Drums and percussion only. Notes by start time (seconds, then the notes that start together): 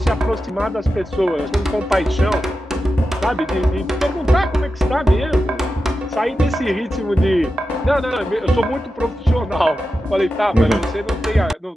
0.06 bombo low, cowbell, djembe slap, djembe bass
0.21 bombo rim, djembe slap, djembe tone
0.33 djembe slap
0.59 cowbell, djembe tone, djembe bass
0.86 bombo low, djembe slap
1.01 bombo rim
1.13 cowbell, djembe slap, djembe bass
1.28 bombo rim
1.39 cowbell, djembe slap, djembe tone
1.54 bombo low, djembe slap
1.66 bombo rim, djembe slap, djembe bass
1.81 cowbell
1.92 djembe slap
2.06 djembe tone
2.18 bombo low, cowbell, djembe bass
2.32 djembe slap
2.34 bombo rim, djembe slap
2.44 djembe slap
2.71 cowbell, djembe slap, djembe tone, djembe bass
2.85 djembe tone
2.98 bombo low, djembe slap
3.12 bombo rim, djembe slap
3.23 cowbell, djembe slap, djembe bass
3.39 bombo rim
3.49 cowbell, djembe slap
3.51 djembe slap, djembe tone
3.63 bombo low, djembe tone
3.77 bombo rim, djembe bass
3.89 cowbell, djembe slap
4.01 djembe slap
4.03 djembe slap
4.17 djembe tone
4.28 bombo low, cowbell, djembe slap, djembe tone, djembe bass
4.43 bombo rim
4.55 djembe tone
4.70 djembe slap
4.81 cowbell, djembe tone, djembe bass
5.07 bombo low, djembe slap, djembe tone
5.22 bombo rim, djembe slap
5.33 cowbell, djembe tone, djembe bass
5.48 bombo rim, djembe slap
5.59 bombo rim, cowbell, djembe slap, djembe tone
5.76 bombo low
5.86 djembe slap, djembe bass
6.01 cowbell
6.13 djembe slap
6.27 djembe tone
6.39 bombo low, cowbell, djembe bass
6.54 bombo rim, djembe slap
6.65 djembe slap
6.91 cowbell, djembe tone, djembe bass
7.17 bombo low, djembe slap
7.32 bombo rim
7.43 cowbell, djembe slap, djembe bass
7.58 bombo rim
7.70 cowbell, djembe slap, djembe tone
7.84 bombo low
7.95 bombo rim, djembe bass
8.11 cowbell
8.21 djembe slap
8.36 djembe tone
8.47 bombo low, cowbell, djembe bass
8.62 bombo rim, djembe slap
8.73 djembe slap
9.00 cowbell, djembe tone, djembe bass
9.27 bombo low, djembe slap
9.41 bombo rim
9.52 cowbell, djembe slap, djembe bass
9.67 bombo rim
9.78 cowbell, djembe slap
9.93 bombo low
10.04 bombo rim, djembe bass
10.19 cowbell
10.31 djembe slap
10.45 djembe tone
10.57 bombo low, cowbell, djembe bass
10.71 bombo rim, djembe slap
10.83 djembe slap
11.09 cowbell, djembe slap, djembe tone, djembe bass
11.24 djembe slap
11.35 bombo low, djembe slap